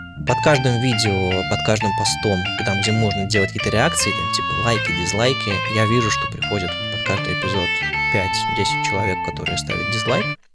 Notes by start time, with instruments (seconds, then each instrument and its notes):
Already playing: fingered electric bass F2, overdriven electric guitar F5
0.16 fingered electric bass D2
0.29 fingered electric bass A#1, overdriven electric guitar A5
0.54 fingered electric bass D2, overdriven electric guitar G5
0.67 fingered electric bass F2
0.93 fingered electric bass G2, overdriven electric guitar F5
1.05 fingered electric bass A#2, overdriven electric guitar G5
1.31 fingered electric bass G2, overdriven electric guitar F5
1.43 fingered electric bass D2
1.70 fingered electric bass A#1
1.82 fingered electric bass A#1, overdriven electric guitar A5
2.06 fingered electric bass D2, overdriven electric guitar G5
2.20 fingered electric bass F2
2.46 fingered electric bass G2, overdriven electric guitar F5
2.58 fingered electric bass A#2, overdriven electric guitar G5
2.84 fingered electric bass G2, overdriven electric guitar F5
2.97 fingered electric bass D2
3.23 fingered electric bass A#1
3.36 fingered electric bass A1, overdriven electric guitar E5
3.60 fingered electric bass C#2, overdriven electric guitar D5
3.74 fingered electric bass E2
4.00 fingered electric bass F2, overdriven electric guitar C#5
4.12 fingered electric bass A2
4.38 fingered electric bass F2
4.50 fingered electric bass C#2
4.75 fingered electric bass A1, overdriven electric guitar C5
4.86 fingered electric bass D2, overdriven electric guitar A4
5.13 fingered electric bass F2
5.25 fingered electric bass A2, overdriven electric guitar D5
5.50 fingered electric bass G#1, overdriven electric guitar C5
5.62 fingered electric bass A1, overdriven electric guitar C#5
5.88 fingered electric bass F2
6.01 fingered electric bass C#2
6.28 fingered electric bass A1
6.40 fingered electric bass D2, overdriven electric guitar F5
6.66 fingered electric bass F2, overdriven electric guitar D5
6.79 fingered electric bass A2
7.05 fingered electric bass A#2, overdriven electric guitar C5
7.17 fingered electric bass D3, overdriven electric guitar D5
7.43 fingered electric bass A#2, overdriven electric guitar C5
7.54 fingered electric bass F2, overdriven electric guitar A4
7.81 fingered electric bass D2, overdriven electric guitar G4
7.93 fingered electric bass D2, overdriven electric guitar A4
8.18 fingered electric bass F2
8.31 fingered electric bass A2
8.56 fingered electric bass A#2
8.69 fingered electric bass D3
8.95 fingered electric bass A#2
9.07 fingered electric bass F2
9.32 fingered electric bass D2
9.46 fingered electric bass D2, overdriven electric guitar F5
9.71 fingered electric bass F2, overdriven electric guitar D5
9.84 fingered electric bass A2
10.09 fingered electric bass A#2, overdriven electric guitar C5
10.22 fingered electric bass D3, overdriven electric guitar D5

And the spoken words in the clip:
Под каждым видео, под каждым постом, там, где можно делать какие-то реакции, там, типа лайки, дизлайки, я вижу, что приходит под каждый эпизод 5-10 человек, которые ставят дизлайк